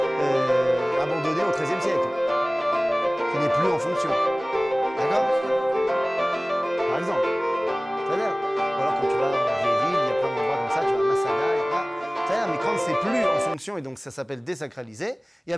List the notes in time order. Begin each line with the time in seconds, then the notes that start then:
0.02 G2 E3 C4 G4 A#4
0.19 C5
0.32 E3 C4 G4 D5
0.47 C3 F3 A3 F4 C5
0.65 C5
0.77 C3 F3 A3 F4 A4
0.92 C3 F3 A3 F4 C5
1.09 E5
1.22 F3 A3 F4 D5
1.36 C3 F3 A3 F4 C5
1.55 A4
1.67 C3 F3 A3 F4
1.82 C3 F3 A3 F4 C5 D5
1.86 C5
2.12 F3 A3 F4 C5
2.27 A#2 D3 D4 F4 D5
2.44 E5
2.54 A#2 E5
2.58 D3 D4 F4 D5
2.72 A#2 D3 D4 F4 E5
2.89 D5
3.02 D3 D4 F4 C5
3.17 A#2 D3 D4 F4 A#4
3.34 D5
3.48 A#2 D3 D4 F4 D5
3.62 A#2 D3 D4 F4 A#4
3.80 C5
3.92 D3 D4 F4 D5
3.96 D5
4.07 G2 E3 C4 G4 D5
4.24 C5
4.38 G2 E3 C4 G4 A#4
4.53 G2 E3 C4 G4 A4
4.70 C5
4.83 E3 C4 G4 A#4
4.97 G2 E3 C4 G4 A4
5.14 C5
5.27 G2 E3 C4 G4
5.42 G2 E3 C4 G4 C5
5.72 E3 C4 G4 A4
5.87 C3 F3 A3 F4 C5
6.04 E5
6.17 C3 F3 A3 F4 D5
6.32 C3 F3 A3 F4 E5
6.50 D5
6.63 F3 A3 F4 C5
6.78 C3 F3 A3 F4 A4
6.93 C5
7.08 C3 F3 A3 F4 C5
7.23 C3 F3 A3 F4 A4
7.40 A#4
7.53 F3 A3 F4 C5
7.62 A4
7.67 A#2 D3 D4 G4
7.97 A#2 D3 D4 G4
8.11 A#2 D3 D4 G4
8.42 D3 D4 G4
8.56 A#2 D3 D4 G4
8.88 A#2 D3 D4 G4
9.01 A#2 D3 D4 G4 A#4
9.19 C5
9.32 D3 D4 G4 D5
9.47 A#2 D3 D4 G4 E5
9.64 D5
9.78 A#2 D3 D4 G4
9.93 A#2 D3 D4 G4 D5
10.08 C5
10.22 D3 D4 G4 A#4
10.37 A#2 D3 D4 G4 A4
10.54 A#4
10.67 A#2 D3 D4 G4 A#4
10.81 A#2 D3 D4 G4
10.97 G4
11.12 D3 D4 G4
11.26 A2 D3 D4 F4 A4
11.56 A2 D3 D4 F4
11.71 A2 D3 D4 F4
12.01 D3 D4 F4
12.15 A2 D3 D4 F4
12.45 A2 D3 D4 F4
12.60 A2 D3 D4 F4 A#4
12.78 C5
12.90 D3 D4 F4 D5
13.04 G2 E3 C4 G4 E5
13.21 D5
13.35 G2 E3 C4 G4
13.50 C4 G4 D5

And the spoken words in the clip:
euh, abandonnée au XIIIe siècle, qui n'est plus en fonction. Ah, voilà. D'accord euh, Par exemple. C'est-à-dire, ou alors quand tu vas en vieille ville, il y a plein d'endroits comme ça, tu vas à Masada, il y en a. C'est-à-dire, mais quand c'est plus en fonction et donc ça s'appelle désacralisé, il n'y a